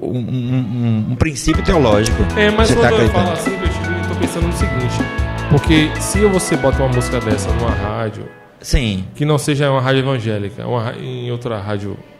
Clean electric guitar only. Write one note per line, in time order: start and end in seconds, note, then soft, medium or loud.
1.48 1.53 D#5 medium
1.53 1.90 E5 medium
1.93 2.29 C#5 medium
2.31 2.70 B4 medium
2.69 2.89 C#5 medium
2.88 3.08 B4 medium
3.08 3.45 C#5 medium
3.46 3.81 E5 medium
3.84 4.37 F#5 medium
4.61 5.00 E5 medium
5.00 5.39 C#5 medium
5.40 5.74 B4 medium
5.76 5.96 C#5 medium
5.96 6.15 D#5 medium
6.16 6.45 E5 medium
6.46 6.53 E5 medium
6.54 6.89 F#5 medium
6.94 7.46 E5 medium
7.69 7.86 G#5 medium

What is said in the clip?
um, um, um, princípio teológico. É, mas quando tá eu falo assim, eu estou pensando no seguinte. Porque se você bota uma música dessa numa rádio, Sim. que não seja uma rádio evangélica, uma, em outra rádio